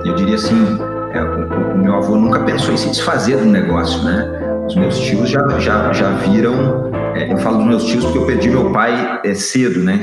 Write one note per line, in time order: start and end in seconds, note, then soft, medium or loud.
0.00 0.41 E2 medium
0.00 1.87 A4 medium
0.06 0.35 C4 soft
0.06 0.35 E4 soft
0.06 0.35 A4 soft
0.06 0.36 C5 medium
0.43 1.13 A1 medium
0.43 0.68 A2 soft
0.43 0.67 E3 medium
0.43 0.71 C4 soft
0.43 0.67 C4 medium
0.43 0.71 E4 soft
0.43 0.67 E4 medium
0.43 0.72 A4 soft
0.43 0.72 C5 medium
0.79 1.07 C4 medium
0.79 1.07 E4 soft
0.79 1.08 A4 soft
0.79 1.08 C5 medium
1.14 1.50 E2 medium
1.14 1.43 C4 medium
1.14 1.43 E4 medium
1.14 1.43 A4 medium
1.14 1.44 B4 medium
1.50 2.21 A1 medium
1.50 2.59 A3 soft
1.50 1.79 C4 medium
1.50 1.79 E4 medium
1.50 1.79 A4 medium
1.50 1.80 B4 medium
1.55 2.60 C4 soft
1.55 2.26 E4 medium
1.87 2.15 C4 medium
1.87 2.16 E4 medium
1.87 2.16 A4 medium
1.87 2.16 C5 medium
2.22 2.58 A1 medium
2.22 2.52 C4 soft
2.22 2.27 D#4 medium
2.22 2.52 E4 soft
2.22 2.52 A4 soft
2.22 2.52 C5 medium
2.27 2.60 E4 medium
2.60 3.66 A1 medium
2.60 2.84 A2 soft
2.60 2.84 E3 soft
2.60 2.94 A3 soft
2.60 2.88 C4 medium
2.60 2.94 C4 soft
2.60 2.83 C4 medium
2.60 2.88 E4 medium
2.60 2.83 E4 medium
2.60 2.94 E4 soft
2.60 2.88 A4 medium
2.60 2.89 C5 medium
2.96 3.24 C4 soft
2.96 3.24 E4 soft
2.96 3.25 A4 soft
2.96 3.25 B4 medium
3.31 3.60 C4 medium
3.31 3.60 E4 medium
3.31 3.60 A4 soft
3.31 3.61 C5 medium
3.36 3.70 D4 medium
3.68 4.74 E2 medium
3.68 3.96 C4 medium
3.68 3.96 E4 medium
3.68 3.97 A4 medium
3.68 3.97 B4 medium
3.72 4.06 C4 medium
4.04 4.32 C4 soft
4.04 4.32 E4 soft
4.04 4.33 A4 soft
4.04 4.33 C5 medium
4.08 4.42 D4 medium
4.40 4.68 C4 medium
4.40 4.68 E4 soft
4.40 4.69 A4 medium
4.40 4.69 C5 medium
4.44 4.78 A3 medium
4.76 5.46 A1 medium
4.76 5.00 A2 soft
4.76 5.00 E3 medium
4.76 5.04 C4 medium
4.76 4.99 C4 medium
4.76 5.04 E4 soft
4.76 4.99 E4 medium
4.76 5.05 A4 medium
4.76 5.05 C5 medium
4.80 6.92 C3 medium
4.80 5.84 A3 medium
5.13 5.40 C4 soft
5.13 5.41 E4 soft
5.13 5.41 A4 soft
5.13 5.41 D5 soft
5.49 5.84 E2 medium
5.49 5.76 C4 soft
5.49 5.77 E4 soft
5.49 5.77 A4 soft
5.49 5.77 C5 medium
5.84 6.54 A1 medium
5.84 6.34 A3 medium
5.84 6.12 C4 medium
5.84 6.34 C4 soft
5.84 6.13 E4 medium
5.84 6.35 E4 medium
5.84 6.13 A4 medium
5.84 6.13 D5 medium
6.21 6.49 C4 medium
6.21 6.49 E4 medium
6.21 6.49 A4 medium
6.21 6.50 B4 medium
6.56 6.91 A1 medium
6.56 6.84 C4 medium
6.56 6.85 E4 medium
6.56 6.85 A4 medium
6.56 6.85 C5 medium
6.92 7.99 A1 medium
6.92 7.17 A2 medium
6.92 7.17 E3 medium
6.92 7.20 C4 medium
6.92 7.16 C4 medium
6.92 7.20 E4 medium
6.92 7.16 E4 medium
6.92 7.21 A4 medium
6.92 7.21 D5 medium
7.27 7.31 B3 medium
7.27 7.57 C4 soft
7.27 7.57 E4 soft
7.27 7.57 A4 soft
7.27 7.58 D5 medium
7.31 7.66 C4 medium
7.65 7.93 C4 soft
7.65 8.02 D4 medium
7.65 7.93 E4 soft
7.65 7.93 A4 soft
7.65 7.94 D5 soft
8.01 8.74 E2 medium
8.01 8.29 C4 soft
8.01 8.29 E4 soft
8.01 8.29 A4 soft
8.01 8.30 C5 medium
8.05 8.39 E4 medium
8.36 8.74 G3 medium
8.36 8.64 C4 soft
8.36 8.65 E4 soft
8.36 8.74 E4 medium
8.36 8.65 A4 soft
8.36 8.65 C5 soft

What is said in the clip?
Eu diria assim, é, o, o, meu avô nunca pensou em se desfazer do negócio, né? Os meus tios já, já, já viram, é, eu falo dos meus tios porque eu perdi meu pai é, cedo, né?